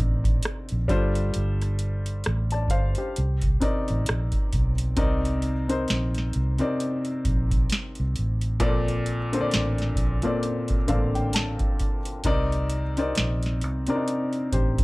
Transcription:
Already playing: upright piano C3 C4 D4 D#4 A#4 D5
0.00 fingered electric bass A1
0.24 kick, closed hi-hat
0.43 cross-stick, closed hi-hat
0.69 fingered electric bass A#1, closed hi-hat
0.88 fingered electric bass G1, upright piano G3 D4 F4 A4 C5, kick, closed hi-hat
1.15 closed hi-hat
1.34 fingered electric bass G1, closed hi-hat
1.62 cross-stick, closed hi-hat
1.79 closed hi-hat
2.06 closed hi-hat
2.24 fingered electric bass A1, cross-stick, closed hi-hat
2.51 upright piano D5 A5, cross-stick, closed hi-hat
2.68 fingered electric bass G1, upright piano C5 F5, kick, closed hi-hat
2.95 upright piano G4 C5, closed hi-hat
3.16 fingered electric bass C2, closed hi-hat
3.42 kick, closed hi-hat
3.60 upright piano C3 C4 D#4 A#4 D5, muted fingered electric bass stroke, kick, closed hi-hat
3.88 fingered electric bass A1, closed hi-hat
4.06 fingered electric bass A#1, cross-stick, closed hi-hat
4.32 kick, closed hi-hat
4.53 fingered electric bass B1, kick, closed hi-hat
4.78 closed hi-hat
4.96 fingered electric bass C2, upright piano C3 C4 D#4 A#4 D5, kick, closed hi-hat
5.25 closed hi-hat
5.42 closed hi-hat
5.68 upright piano C3 C4 D#4 A#4 C5, closed hi-hat
5.88 fingered electric bass A#1, snare, closed hi-hat
6.15 snare, closed hi-hat
6.33 fingered electric bass C2, closed hi-hat
6.58 upright piano C3 C4 D#4 A#4 D5, closed hi-hat
6.80 closed hi-hat
7.05 closed hi-hat
7.25 fingered electric bass A#1, kick, closed hi-hat
7.51 kick, closed hi-hat
7.70 snare, closed hi-hat
7.95 closed hi-hat
8.00 fingered electric bass C2
8.16 fingered electric bass A1, closed hi-hat
8.41 closed hi-hat
8.60 fingered electric bass A#1, upright piano A#2 A#3 C4 A4 D5, kick, closed hi-hat
8.88 closed hi-hat
9.06 closed hi-hat
9.32 upright piano D3 A#3 C4 A4 C5, closed hi-hat
9.41 upright piano D5
9.51 fingered electric bass A1, snare, closed hi-hat
9.78 snare, closed hi-hat
9.95 fingered electric bass A#1, kick, closed hi-hat
10.22 upright piano A#2 A#3 C4 A4 D5, closed hi-hat
10.43 closed hi-hat
10.68 muted fingered electric bass stroke, kick, closed hi-hat
10.87 fingered electric bass A1, upright piano D3 A#3 C4 A4 D5 F5, kick, closed hi-hat
11.15 upright piano G5, closed hi-hat
11.33 upright piano A5, snare, closed hi-hat
11.59 kick, closed hi-hat
11.80 kick, closed hi-hat
12.05 closed hi-hat
12.24 fingered electric bass C2, upright piano C3 C4 D#4 A#4 D5, kick, closed hi-hat
12.52 closed hi-hat
12.70 closed hi-hat
12.97 upright piano C3 C4 D#4 A#4 D5, closed hi-hat
13.15 fingered electric bass A#1, snare, closed hi-hat
13.43 snare, closed hi-hat
13.61 fingered electric bass C2, closed hi-hat
13.87 upright piano C3 C4 D4 A#4 D5, closed hi-hat
13.95 upright piano D#4
14.08 closed hi-hat
14.33 closed hi-hat
14.52 fingered electric bass A1, upright piano G4 C5, kick, closed hi-hat
14.78 kick, closed hi-hat

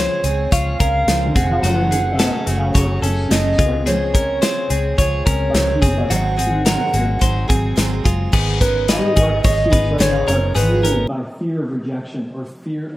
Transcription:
Already playing: steel-string acoustic guitar C#3 F3 G#3 C4, clean electric guitar F4 C5, soft synth lead C#5
0.00 steel-string acoustic guitar G#4
0.23 fingered electric bass C#2, steel-string acoustic guitar G#3 C4 G#4, clean electric guitar C4 G#4, closed hi-hat
0.51 fingered electric bass C#2, steel-string acoustic guitar F3 G#3 C4 G#4, clean electric guitar F4 C#5, soft synth lead F5, kick, closed hi-hat
0.79 fingered electric bass C#2, steel-string acoustic guitar G#3 C4 G#4, clean electric guitar C#4 A#4, kick, closed hi-hat
1.07 fingered electric bass C#2, steel-string acoustic guitar C#3 F3 G#3 C4 G#4, snare, closed hi-hat
1.35 fingered electric bass F1, steel-string acoustic guitar G#3 C4 G#4, clean electric guitar C4 G#4, soft synth lead F#5, kick, closed hi-hat
1.63 fingered electric bass F#1, steel-string acoustic guitar F#2 C#3 F#3 A3 C#4 G#4, clean electric guitar A3 F#4, closed hi-hat
1.91 steel-string acoustic guitar F#3 A3 C#4 G#4, clean electric guitar C4 G#4, closed hi-hat
2.19 steel-string acoustic guitar F#2 C#3 F#3 A3 C#4 G#4, clean electric guitar C#4 A4, snare, closed hi-hat
2.47 fingered electric bass F#1, steel-string acoustic guitar F#3 A3 C#4 G#4, clean electric guitar A3 F#4, snare, closed hi-hat
2.74 fingered electric bass F#1, steel-string acoustic guitar F#3 A3 C#4 G#4, clean electric guitar F#4 C#5, kick, closed hi-hat
3.02 fingered electric bass F#1, steel-string acoustic guitar A3 C#4 G#4, clean electric guitar C#4 A4, closed hi-hat
3.06 steel-string acoustic guitar F#3
3.30 fingered electric bass F#1, steel-string acoustic guitar F#2 C#3 F#3 A3 C#4 G#4, soft synth lead D#5, snare, closed hi-hat
3.58 fingered electric bass C#2, clean electric guitar G#3 F4, steel-string acoustic guitar G#3 C4 G#4, kick, closed hi-hat
3.86 steel-string acoustic guitar C#3 F3 G#3 C4 G#4, clean electric guitar C4 G#4, soft synth lead C#5, closed hi-hat
4.14 steel-string acoustic guitar G#3 C4 G#4, clean electric guitar C#4 A#4, kick, closed hi-hat
4.42 steel-string acoustic guitar C#3 F3 G#3 C4 G#4, clean electric guitar F4 C5, snare, closed hi-hat
4.70 fingered electric bass C#2, steel-string acoustic guitar G#3 C4 G#4, clean electric guitar C4 G#4, closed hi-hat
4.98 fingered electric bass C#2, steel-string acoustic guitar F3 G#3 C4 G#4, clean electric guitar F4 C#5, soft synth lead C#5, kick, closed hi-hat
5.26 fingered electric bass C#2, steel-string acoustic guitar G#3 C4 G#4, clean electric guitar C#4 A#4, kick, closed hi-hat
5.54 fingered electric bass C#2, steel-string acoustic guitar C#3 F3 G#3 C4 G#4, snare, closed hi-hat
5.82 fingered electric bass F#1, steel-string acoustic guitar G#3 C4 G#4, clean electric guitar C4 G#4, kick, closed hi-hat
6.10 fingered electric bass G#1, steel-string acoustic guitar G#2 D#3 F#3 G#3 C4 G#4, clean electric guitar C4 F#4, soft synth lead F#5, closed hi-hat
6.37 steel-string acoustic guitar F#3 G#3 C4 G#4, clean electric guitar C4 G#4, closed hi-hat
6.65 steel-string acoustic guitar G#2 D#3 F#3 G#3 C4 G#4, clean electric guitar D#4 A#4, snare, closed hi-hat
6.93 fingered electric bass G#1, steel-string acoustic guitar F#3 G#3 C4 G#4, clean electric guitar A#3 F#4, closed hi-hat
7.19 fingered electric bass G#1, steel-string acoustic guitar F#3 G#3 C4 G#4, clean electric guitar D#4 C5, kick, closed hi-hat
7.48 fingered electric bass G#1, steel-string acoustic guitar F#3 G#3 C4 G#4, clean electric guitar C4 G#4, kick, closed hi-hat
7.76 fingered electric bass G#1, steel-string acoustic guitar G#2 D#3 F#3 G#3 C4 G#4, snare, closed hi-hat
8.04 fingered electric bass F#1, steel-string acoustic guitar F#3 G#3 C4 G#4, clean electric guitar G#3 F4, kick, closed hi-hat
8.32 fingered electric bass G#1, steel-string acoustic guitar G#2 D#3 G#3 B3 D#4 G#4, clean electric guitar B3 G#4, kick, crash
8.60 steel-string acoustic guitar G#3 B3 D#4 G#4, clean electric guitar C#4 A#4, soft synth lead B4, kick, closed hi-hat
8.88 steel-string acoustic guitar G#2 D#3 G#3 B3 D#4 G#4, clean electric guitar D#4 B4, soft synth lead D#5, snare, closed hi-hat
9.15 fingered electric bass G#1, steel-string acoustic guitar G#3 B3 D#4 G#4, clean electric guitar B3 G#4, kick, closed hi-hat
9.43 fingered electric bass G#1, steel-string acoustic guitar G#3 B3 D#4 G#4, clean electric guitar G#4 C#5, soft synth lead D#5, kick, closed hi-hat
9.70 fingered electric bass G#1, steel-string acoustic guitar G#3 B3 D#4 G#4, clean electric guitar D#4 B4, kick, closed hi-hat
9.98 fingered electric bass G#1, steel-string acoustic guitar G#2 D#3 G#3 B3 D#4 G#4, soft synth lead C#5, snare, closed hi-hat
10.26 fingered electric bass F#1, steel-string acoustic guitar G#3 B3 D#4 G#4, clean electric guitar C#4 A#4, closed hi-hat
10.54 fingered electric bass G#1, steel-string acoustic guitar G#2 D#3 G#3 B3 D#4 G#4, clean electric guitar B3 G#4, soft synth lead B4, closed hi-hat
10.82 steel-string acoustic guitar G#3 B3 D#4 G#4, clean electric guitar C#4 A#4, closed hi-hat

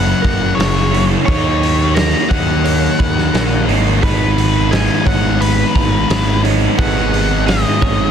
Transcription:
Already playing: picked electric bass F#1, overdriven electric guitar F#2 C#3 E3 A#3 E4, distorted electric guitar F#2 C#3 F#3, lead electric guitar F#5, clean electric guitar B5
0.22 picked electric bass F#1, clean electric guitar A#4, kick, open hi-hat
0.55 picked electric bass F#1, clean electric guitar G#4, lead electric guitar C#5
0.60 snare, open hi-hat
0.91 overdriven electric guitar C#3 E3 A#3 E4, clean electric guitar C#5, open hi-hat
0.96 overdriven electric guitar F#2
1.25 picked electric bass D#2, distorted electric guitar D#3 A#3 D#4, overdriven electric guitar D#3 F#3, clean electric guitar C#5, lead electric guitar C#5, kick, open hi-hat
1.30 overdriven electric guitar A#3 D#4
1.63 open hi-hat
1.94 clean electric guitar A#4, lead electric guitar A#5, snare, open hi-hat
2.29 picked electric bass D#2, distorted electric guitar D#3 A#3 D#4, clean electric guitar D#5, lead electric guitar F#5, kick, open hi-hat
2.64 clean electric guitar C#5, open hi-hat
2.99 picked electric bass D#2, clean electric guitar B5, kick, open hi-hat
3.18 snare
3.33 picked electric bass A#1, clean electric guitar A#4, snare, open hi-hat
3.68 picked electric bass G#1, overdriven electric guitar D#3 F#3 A#3 D#4, clean electric guitar C#5, open hi-hat
4.02 picked electric bass G#1, overdriven electric guitar G#2 D#3 G#3 B3 D#4, distorted electric guitar G#2 D#3 G#3, clean electric guitar B4, lead electric guitar B4, kick, open hi-hat
4.38 open hi-hat
4.71 clean electric guitar G#4, lead electric guitar G#5, snare, open hi-hat
5.06 picked electric bass G#1, distorted electric guitar G#2 D#3 G#3, clean electric guitar C#5, lead electric guitar F#5, kick, open hi-hat
5.40 clean electric guitar B4, lead electric guitar B4, open hi-hat
5.75 picked electric bass G#1, clean electric guitar A#5, kick, open hi-hat
6.10 picked electric bass G#1, clean electric guitar G#4, snare, open hi-hat
6.43 overdriven electric guitar G#2 D#3 G#3 B3 D#4, clean electric guitar C#5, open hi-hat
6.77 picked electric bass G#1, distorted electric guitar G#2 D#3 G#3, overdriven electric guitar G#2 D#3 G#3 B3 D#4, clean electric guitar B4, lead electric guitar F#5, kick, open hi-hat
7.14 open hi-hat
7.47 clean electric guitar G#4, lead electric guitar D#5, snare, open hi-hat
7.81 picked electric bass G#1, distorted electric guitar G#2 D#3 G#3, clean electric guitar C#5, kick, open hi-hat

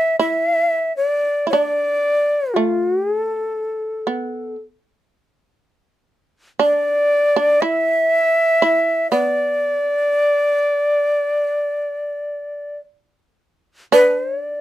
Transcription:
Already playing: shamisen D4, shakuhachi E5
0.19 shamisen E4, shakuhachi E5
0.82 shamisen D#4
0.97 shamisen D4, shakuhachi D5
1.47 shamisen E4, shakuhachi D5
1.53 shamisen D4
2.54 shamisen A3, shakuhachi F4
2.85 shakuhachi F#4
2.97 shakuhachi G4
3.08 shakuhachi G#4
3.20 shakuhachi A4
4.07 shamisen B3
6.59 shamisen D4, shakuhachi D5
7.36 shamisen D4
7.61 shamisen E4, shakuhachi E5
8.62 shamisen E4
9.11 shamisen B3, shakuhachi D5
9.70 shamisen C4
9.98 shamisen C#4
10.26 shamisen D4
13.92 shamisen D4, shakuhachi B4
14.18 shakuhachi C5
14.30 shakuhachi C#5
14.42 shakuhachi D5

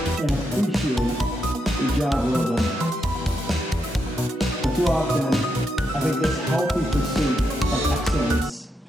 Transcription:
Already playing: string machine E3 E4 G4 B4, analog polysynth E4 G4 B4
0.06 analog synth bass E1, synth arpeggio sound B4, open hi-hat
0.17 synth arpeggio sound E5, closed hi-hat
0.29 analog synth bass B1, synth arpeggio sound F#3, string machine B3 D#4 F#4, kick, closed hi-hat
0.40 synth arpeggio sound B3
0.51 analog synth bass B2, synth arpeggio sound D#4, closed hi-hat
0.63 synth arpeggio sound F#4, closed hi-hat
0.74 analog synth bass B1, synth arpeggio sound B4, snare
0.86 synth arpeggio sound D#5
0.97 analog synth bass B2, synth arpeggio sound B4, synth bell A5, kick, closed hi-hat
1.09 synth arpeggio sound F#4, closed hi-hat
1.20 analog synth bass B1, synth arpeggio sound D#4, synth bell B5, kick, closed hi-hat
1.32 synth arpeggio sound B3
1.43 analog synth bass B1, synth arpeggio sound F#3, synth bell D#6, closed hi-hat
1.55 synth arpeggio sound B3, closed hi-hat
1.66 analog synth bass A1, synth arpeggio sound D#4, snare
1.77 synth arpeggio sound F#4
1.89 analog synth bass B1, synth arpeggio sound B4, closed hi-hat
2.00 synth arpeggio sound D#5, closed hi-hat
2.12 analog synth bass E2, string machine E3 E4 G4 B4, synth arpeggio sound G3, synth bell E6, kick, closed hi-hat
2.23 synth arpeggio sound B3
2.35 analog synth bass E3, synth arpeggio sound E4, synth bell E6, closed hi-hat
2.46 synth arpeggio sound G4, closed hi-hat
2.57 analog synth bass E2, synth arpeggio sound B4, snare
2.69 synth arpeggio sound E5
2.80 analog synth bass E3, synth arpeggio sound B4, synth bell C6, closed hi-hat
2.92 synth arpeggio sound G4, closed hi-hat
3.03 analog synth bass E2, synth arpeggio sound E4, synth bell B5, kick, closed hi-hat
3.15 synth arpeggio sound B3
3.26 analog synth bass E2, synth arpeggio sound G3, kick, closed hi-hat
3.38 synth arpeggio sound B3, closed hi-hat
3.49 analog synth bass D#2, synth arpeggio sound E4, snare
3.61 synth arpeggio sound G4
3.72 analog synth bass E2, synth arpeggio sound B4, kick, closed hi-hat
3.83 synth arpeggio sound E5, closed hi-hat
3.95 analog synth bass B1, synth arpeggio sound F#3, string machine B3 D#4 F#4, kick, closed hi-hat, swell
4.06 synth arpeggio sound B3
4.18 analog synth bass B2, synth arpeggio sound D#4, closed hi-hat
4.29 synth arpeggio sound F#4, closed hi-hat
4.41 analog synth bass B1, synth arpeggio sound B4, snare
4.52 synth arpeggio sound D#5
4.64 analog synth bass B2, synth arpeggio sound B4, synth bell A5, kick, closed hi-hat
4.75 synth arpeggio sound F#4, closed hi-hat
4.86 analog synth bass B1, synth arpeggio sound D#4, synth bell B5, kick, closed hi-hat
4.98 synth arpeggio sound B3
5.09 analog synth bass B1, synth arpeggio sound F#3, synth bell D#6, closed hi-hat
5.21 synth arpeggio sound B3, closed hi-hat
5.32 analog synth bass A1, synth arpeggio sound D#4, snare
5.44 synth arpeggio sound F#4, synth bell D#6
5.55 analog synth bass B1, synth arpeggio sound B4, closed hi-hat
5.67 synth arpeggio sound D#5, closed hi-hat
5.78 analog synth bass C2, string machine C3 C4 E4 G4, synth arpeggio sound G3, synth bell F#6, kick, closed hi-hat
5.89 synth arpeggio sound C4, synth bell E6
6.01 analog synth bass C3, synth arpeggio sound E4, closed hi-hat
6.12 synth arpeggio sound G4, closed hi-hat
6.24 analog synth bass C2, synth arpeggio sound C5, synth bell G6, snare
6.36 synth arpeggio sound E5
6.47 analog synth bass C3, synth arpeggio sound C5, closed hi-hat
6.58 synth arpeggio sound G4, closed hi-hat
6.69 analog synth bass A1, string machine A3 C#4, synth arpeggio sound C#4, synth bell E6, kick, closed hi-hat
6.81 synth arpeggio sound A3
6.93 analog synth bass A1, synth arpeggio sound G3, kick, closed hi-hat
7.04 synth arpeggio sound A3, closed hi-hat
7.16 analog synth bass G1, synth arpeggio sound C#4, snare
7.27 synth arpeggio sound G4
7.38 analog synth bass A1, synth arpeggio sound A4, kick, closed hi-hat
7.50 synth arpeggio sound C#5, closed hi-hat
7.62 analog synth bass D2, string machine D3 D4 F#4 A4, synth arpeggio sound F#3, analog polysynth D4 F#4 A4, synth bell C#6, kick, crash, impact
7.73 synth arpeggio sound A3
7.84 analog synth bass D2, synth arpeggio sound D4, synth bell D6, closed hi-hat
7.96 synth arpeggio sound F#4, closed hi-hat
8.07 analog synth bass D2, synth arpeggio sound A4, synth bell E6, kick, snare, clap
8.19 synth arpeggio sound D5
8.30 analog synth bass D2, synth arpeggio sound A4, synth bell F#6, closed hi-hat
8.42 synth arpeggio sound F#4, closed hi-hat

